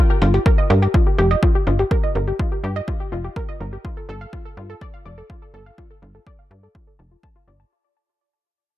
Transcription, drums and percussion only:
0.22 closed hi-hat
0.34 closed hi-hat
0.46 kick, closed hi-hat
0.70 closed hi-hat
0.82 closed hi-hat
0.94 kick, closed hi-hat
1.18 closed hi-hat
1.31 closed hi-hat
1.43 kick, closed hi-hat
1.67 closed hi-hat
1.79 closed hi-hat
1.91 kick, closed hi-hat
2.15 closed hi-hat
2.28 closed hi-hat
2.39 kick, closed hi-hat
2.64 closed hi-hat
2.76 closed hi-hat
2.88 kick
3.12 closed hi-hat
3.24 closed hi-hat
3.36 kick
3.60 closed hi-hat
3.73 closed hi-hat
3.85 kick
4.09 closed hi-hat
4.21 closed hi-hat
4.33 kick
4.57 closed hi-hat
4.70 closed hi-hat
4.81 kick
5.06 closed hi-hat
5.18 closed hi-hat
5.30 kick
5.66 closed hi-hat
5.78 kick
6.02 closed hi-hat
6.15 closed hi-hat
6.27 kick
6.63 closed hi-hat
6.75 kick
7.23 kick
7.60 closed hi-hat

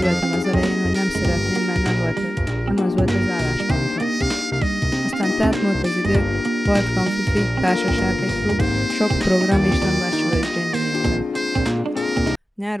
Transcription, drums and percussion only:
0.02 snare, closed hi-hat
0.33 closed hi-hat
0.53 kick, closed hi-hat
0.63 snare, clap, closed hi-hat
0.95 open hi-hat
1.15 closed hi-hat
1.25 kick, closed hi-hat
1.55 closed hi-hat
1.76 kick, closed hi-hat
1.86 snare, clap, closed hi-hat
2.17 open hi-hat
2.37 kick, closed hi-hat
2.47 snare, closed hi-hat
2.78 closed hi-hat
2.98 kick, closed hi-hat
3.08 snare, clap, closed hi-hat
3.39 open hi-hat
3.60 closed hi-hat
3.70 kick, closed hi-hat
4.00 closed hi-hat
4.21 kick, closed hi-hat
4.30 snare, clap, closed hi-hat
4.62 kick, open hi-hat
4.82 kick, closed hi-hat
4.92 snare, closed hi-hat
5.23 closed hi-hat
5.43 kick, closed hi-hat
5.53 snare, clap, closed hi-hat
5.84 open hi-hat
6.05 closed hi-hat
6.15 kick, closed hi-hat
6.45 closed hi-hat
6.66 kick, closed hi-hat
6.75 snare, clap, closed hi-hat
7.07 open hi-hat
7.27 kick, closed hi-hat
7.37 snare, closed hi-hat
7.68 closed hi-hat
7.88 kick, closed hi-hat
7.98 closed hi-hat, high tom
8.19 mid tom
8.29 mid tom, open hi-hat
8.50 closed hi-hat, floor tom
8.60 kick, closed hi-hat, crash, tambourine
8.90 closed hi-hat, tambourine
9.11 kick, closed hi-hat
9.21 snare, clap, closed hi-hat, tambourine
9.51 kick, open hi-hat, tambourine
9.72 kick, closed hi-hat
9.82 snare, closed hi-hat
10.13 closed hi-hat, tambourine
10.33 kick, closed hi-hat
10.43 snare, clap, closed hi-hat, tambourine
10.74 open hi-hat, tambourine
10.95 closed hi-hat
11.05 kick, closed hi-hat, tambourine
11.35 closed hi-hat, tambourine
11.56 kick, closed hi-hat
11.66 snare, clap, closed hi-hat, tambourine
11.97 open hi-hat, tambourine
12.17 kick, closed hi-hat
12.27 snare, closed hi-hat

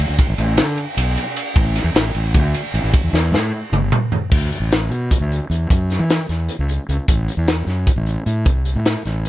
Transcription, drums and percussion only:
0.19 kick, ride
0.38 ride
0.57 snare, ride
0.78 ride
0.97 ride
1.17 ride
1.36 ride
1.56 kick, ride
1.76 snare, ride
1.95 snare, ride
2.15 ride
2.34 kick, ride
2.54 ride
2.74 ride
2.94 kick, ride
3.14 snare
3.34 snare
3.73 mid tom
3.92 mid tom
4.12 floor tom
4.31 kick, crash
4.52 closed hi-hat
4.72 snare, closed hi-hat
4.91 closed hi-hat
5.11 kick, closed hi-hat
5.32 closed hi-hat
5.51 closed hi-hat
5.70 kick, closed hi-hat
5.90 snare, closed hi-hat
6.10 snare, closed hi-hat
6.29 snare, closed hi-hat
6.49 closed hi-hat
6.69 closed hi-hat
6.89 closed hi-hat
7.08 kick, closed hi-hat
7.28 closed hi-hat
7.48 snare, closed hi-hat
7.67 snare, closed hi-hat
7.87 kick, closed hi-hat
8.06 closed hi-hat
8.26 closed hi-hat
8.46 kick, closed hi-hat
8.65 closed hi-hat
8.85 snare, closed hi-hat
9.05 snare, closed hi-hat
9.25 closed hi-hat

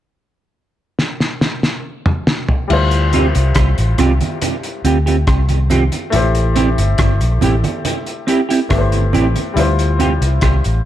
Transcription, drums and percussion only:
0.99 snare
1.20 snare
1.41 snare
1.63 snare
2.06 mid tom
2.27 snare
2.49 floor tom
2.70 crash, low conga
2.91 closed hi-hat
3.13 closed hi-hat, low conga
3.35 closed hi-hat
3.55 kick, cross-stick, closed hi-hat, high conga
3.78 closed hi-hat
3.98 cross-stick, closed hi-hat, high conga, low conga
4.21 closed hi-hat, high conga
4.42 closed hi-hat, low conga
4.63 closed hi-hat
4.85 closed hi-hat
5.07 closed hi-hat
5.27 kick, cross-stick, closed hi-hat
5.49 closed hi-hat, high conga
5.70 closed hi-hat, high conga, low conga
5.92 closed hi-hat, high conga
6.12 closed hi-hat, low conga
6.35 closed hi-hat
6.56 closed hi-hat, low conga
6.78 closed hi-hat
6.98 kick, cross-stick, closed hi-hat, high conga
7.21 closed hi-hat
7.41 closed hi-hat, high conga, low conga
7.64 closed hi-hat, high conga
7.85 closed hi-hat, low conga
8.06 closed hi-hat
8.28 closed hi-hat
8.50 closed hi-hat
8.70 kick, cross-stick, closed hi-hat
8.92 closed hi-hat, high conga
9.13 closed hi-hat, high conga, low conga
9.36 closed hi-hat, high conga
9.57 closed hi-hat, low conga
9.79 closed hi-hat
10.00 closed hi-hat, low conga
10.22 closed hi-hat
10.41 kick, cross-stick, closed hi-hat, high conga
10.64 closed hi-hat

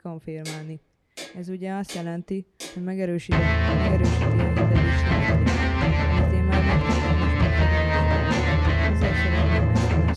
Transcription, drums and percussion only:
0.45 closed hi-hat
1.17 closed hi-hat
1.89 closed hi-hat
2.60 closed hi-hat
3.31 kick, floor tom
3.67 floor tom
3.85 floor tom
4.03 snare
4.20 floor tom
4.39 mid tom
4.56 floor tom
4.74 kick, floor tom
5.10 kick, floor tom, mid tom
5.28 floor tom
5.46 snare
5.81 kick, floor tom
5.99 mid tom
6.17 kick, floor tom
6.52 floor tom
6.70 kick, floor tom
6.89 snare
7.04 floor tom
7.22 mid tom
7.40 kick, floor tom
7.57 kick, floor tom
7.94 floor tom, mid tom
8.11 floor tom, mid tom
8.30 snare
8.47 floor tom
8.65 kick, floor tom
8.83 mid tom
9.01 kick, floor tom
9.38 floor tom
9.56 floor tom
9.75 snare
9.91 floor tom
10.08 mid tom

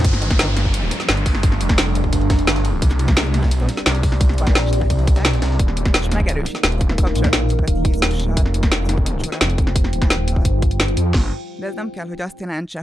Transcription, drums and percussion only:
0.00 snare, ride
0.05 kick, closed hi-hat, ride
0.13 snare, ride
0.22 closed hi-hat, ride
0.31 kick, snare, closed hi-hat
0.39 snare, closed hi-hat, ride
0.57 snare, closed hi-hat, ride
0.65 kick, snare
0.74 closed hi-hat, ride
0.91 snare, closed hi-hat, ride
1.00 snare, closed hi-hat
1.09 snare, closed hi-hat, ride
1.17 closed hi-hat
1.26 kick, closed hi-hat, open hi-hat
1.35 snare
1.43 kick, closed hi-hat, ride
1.52 snare
1.61 closed hi-hat, ride
1.69 kick, snare, closed hi-hat
1.78 snare, closed hi-hat, ride
1.95 closed hi-hat, ride
2.04 kick
2.13 kick, closed hi-hat, ride
2.21 ride
2.30 kick, snare, closed hi-hat, ride
2.39 closed hi-hat
2.47 snare, closed hi-hat, ride
2.56 snare, closed hi-hat
2.65 closed hi-hat, ride
2.82 kick, closed hi-hat, ride
2.91 snare, ride
2.99 closed hi-hat, ride
3.08 kick, snare, closed hi-hat
3.17 snare, closed hi-hat, ride
3.34 snare, closed hi-hat, ride
3.43 kick, snare
3.51 closed hi-hat, ride
3.69 snare, closed hi-hat, ride
3.77 snare, closed hi-hat
3.86 snare, closed hi-hat, ride
3.95 closed hi-hat
4.03 kick, closed hi-hat, open hi-hat
4.12 snare
4.21 kick, closed hi-hat, ride
4.29 snare
4.38 closed hi-hat, ride
4.47 kick, snare, closed hi-hat
4.55 snare, closed hi-hat, ride
4.73 closed hi-hat, ride
4.81 kick
4.90 kick, closed hi-hat, ride
4.99 ride
5.07 kick, closed hi-hat, ride
5.16 snare, closed hi-hat
5.25 snare, closed hi-hat, ride
5.33 snare, closed hi-hat
5.42 snare, closed hi-hat, ride
5.51 snare
5.59 kick, closed hi-hat
5.68 snare
5.77 closed hi-hat
5.85 kick, snare, closed hi-hat
5.94 snare, closed hi-hat
6.12 snare, closed hi-hat
6.20 kick
6.29 closed hi-hat
6.46 closed hi-hat
6.55 snare, closed hi-hat
6.63 snare, closed hi-hat
6.72 closed hi-hat
6.81 kick, closed hi-hat
6.89 snare
6.98 kick, closed hi-hat
7.07 snare
7.16 closed hi-hat
7.24 kick, snare, closed hi-hat
7.33 snare, closed hi-hat
7.50 closed hi-hat
7.59 kick
7.68 kick, closed hi-hat
7.85 kick, closed hi-hat
7.94 closed hi-hat
8.02 snare, closed hi-hat
8.11 closed hi-hat
8.20 closed hi-hat
8.37 kick, closed hi-hat
8.46 snare
8.54 closed hi-hat
8.63 kick, snare, closed hi-hat
8.72 snare, closed hi-hat
8.89 snare, closed hi-hat
8.98 kick
9.06 closed hi-hat
9.24 closed hi-hat
9.32 snare, closed hi-hat
9.41 snare, closed hi-hat
9.50 closed hi-hat
9.58 kick, closed hi-hat
9.67 snare
9.76 kick, closed hi-hat
9.84 snare
9.93 closed hi-hat
10.02 kick, snare, closed hi-hat
10.10 snare, closed hi-hat
10.28 closed hi-hat
10.36 kick
10.45 kick, closed hi-hat
10.62 kick, closed hi-hat
10.71 closed hi-hat
10.80 snare, closed hi-hat
10.88 closed hi-hat
10.97 closed hi-hat
11.14 kick, snare, crash

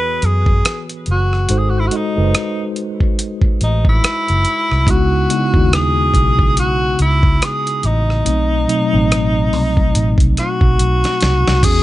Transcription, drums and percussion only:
0.22 closed hi-hat
0.46 kick
0.65 cross-stick, closed hi-hat
0.90 closed hi-hat
1.06 closed hi-hat
1.33 cross-stick
1.49 closed hi-hat
1.91 closed hi-hat
2.35 cross-stick, closed hi-hat
2.76 closed hi-hat
3.00 kick
3.19 closed hi-hat
3.41 kick
3.61 closed hi-hat
3.85 kick
4.04 cross-stick, closed hi-hat
4.28 closed hi-hat
4.45 closed hi-hat
4.72 cross-stick
4.87 kick, closed hi-hat
5.30 closed hi-hat
5.54 kick
5.73 cross-stick, closed hi-hat
6.14 kick, closed hi-hat
6.39 kick
6.57 closed hi-hat
6.99 closed hi-hat
7.23 kick
7.42 cross-stick, closed hi-hat
7.67 closed hi-hat
7.83 closed hi-hat
8.10 cross-stick
8.26 closed hi-hat
8.69 closed hi-hat
9.12 cross-stick, closed hi-hat
9.53 open hi-hat
9.77 kick
9.95 closed hi-hat
10.18 kick, closed hi-hat
10.37 cross-stick, closed hi-hat
10.61 kick
10.79 closed hi-hat
11.04 snare, closed hi-hat
11.21 snare, closed hi-hat
11.48 snare
11.63 kick, closed hi-hat, crash

